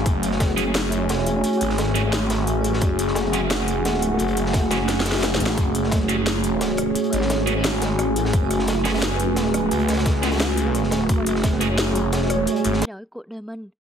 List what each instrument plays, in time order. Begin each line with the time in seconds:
Already playing: ambient pad A3 C#4 F#4 G#5, analog synth pad A3 F#4 G#4
0.06 detuned saw bass F#1, analog synth pad C#5, kick, closed hi-hat
0.23 closed hi-hat
0.31 snare
0.40 kick, snare, closed hi-hat
0.57 distorted electric guitar A3 C#4 F#4 G#4, closed hi-hat
0.75 snare, closed hi-hat
0.92 closed hi-hat
1.02 detuned saw bass F1
1.09 snare, closed hi-hat
1.19 snare
1.27 detuned saw bass E1, closed hi-hat
1.44 closed hi-hat
1.53 closed hi-hat
1.61 detuned saw bass G#1, closed hi-hat
1.69 snare
1.78 snare, closed hi-hat
1.95 distorted electric guitar A3 C#4 F#4 G#4, closed hi-hat
2.13 snare, closed hi-hat
2.30 snare, closed hi-hat
2.47 detuned saw bass A1, closed hi-hat
2.64 closed hi-hat
2.73 snare
2.81 detuned saw bass F#1, analog synth pad F#5, kick, closed hi-hat
2.99 closed hi-hat
3.07 snare
3.15 snare, closed hi-hat
3.33 distorted electric guitar A3 C#4 F#4 G#4, closed hi-hat
3.51 snare, closed hi-hat
3.68 closed hi-hat
3.81 detuned saw bass E1
3.85 snare, closed hi-hat
3.93 snare
4.02 detuned saw bass D1, closed hi-hat
4.19 detuned saw bass F#1, closed hi-hat
4.28 closed hi-hat
4.37 detuned saw bass F#1, closed hi-hat
4.46 snare
4.54 kick, snare, closed hi-hat
4.71 distorted electric guitar A3 C#4 F#4 G#4, snare, closed hi-hat
4.88 detuned saw bass F#1, snare, closed hi-hat
5.00 snare
5.06 snare, closed hi-hat
5.12 snare
5.14 snare, closed hi-hat
5.18 snare, closed hi-hat
5.23 snare, closed hi-hat
5.35 snare
5.40 detuned saw bass A1, closed hi-hat
5.46 snare
5.58 detuned saw bass F#1, analog synth pad C#5, kick, closed hi-hat
5.75 closed hi-hat
5.83 snare
5.92 kick, snare, closed hi-hat
6.08 distorted electric guitar A3 C#4 F#4 G#4, closed hi-hat
6.26 snare, closed hi-hat
6.44 closed hi-hat
6.61 snare, closed hi-hat
6.69 snare
6.77 cross-stick, closed hi-hat
6.92 ambient pad G#5, closed hi-hat
7.04 closed hi-hat
7.13 detuned saw bass G#1, closed hi-hat
7.21 snare
7.30 snare, closed hi-hat
7.47 distorted electric guitar A3 C#4 F#4 G#4, closed hi-hat
7.64 snare, closed hi-hat
7.82 snare, closed hi-hat
7.99 detuned saw bass A1, cross-stick, closed hi-hat
8.16 closed hi-hat
8.25 snare
8.33 detuned saw bass F#1, analog synth pad B4, kick, closed hi-hat
8.50 cross-stick, closed hi-hat
8.59 snare
8.67 snare, closed hi-hat
8.85 distorted electric guitar A3 C#4 F#4 G#4, cross-stick, snare, closed hi-hat
8.94 snare, closed hi-hat
8.98 snare, closed hi-hat
9.02 snare, closed hi-hat
9.20 closed hi-hat
9.32 detuned saw bass E1
9.36 snare, closed hi-hat
9.46 snare
9.54 detuned saw bass D1, cross-stick, closed hi-hat
9.71 detuned saw bass C#2, closed hi-hat
9.79 closed hi-hat
9.88 detuned saw bass C#2, snare, closed hi-hat
9.92 snare, closed hi-hat
9.97 snare, closed hi-hat
10.06 kick, snare, closed hi-hat
10.23 distorted electric guitar A3 C#4 F#4 G#4, snare, closed hi-hat
10.31 snare, closed hi-hat
10.36 snare, closed hi-hat
10.40 snare, closed hi-hat
10.57 closed hi-hat
10.75 closed hi-hat
10.83 snare
10.91 snare, closed hi-hat
11.09 detuned saw bass F#1, analog synth pad C#5, kick, closed hi-hat
11.26 closed hi-hat
11.35 snare
11.43 kick, snare, closed hi-hat
11.61 distorted electric guitar A3 C#4 F#4 G#4, closed hi-hat
11.78 snare, closed hi-hat
11.95 closed hi-hat
12.05 detuned saw bass F1
12.12 snare, closed hi-hat
12.22 snare
12.30 detuned saw bass E1, cross-stick, closed hi-hat
12.47 closed hi-hat
12.56 closed hi-hat
12.64 detuned saw bass G#1, closed hi-hat
12.73 snare
12.82 snare, closed hi-hat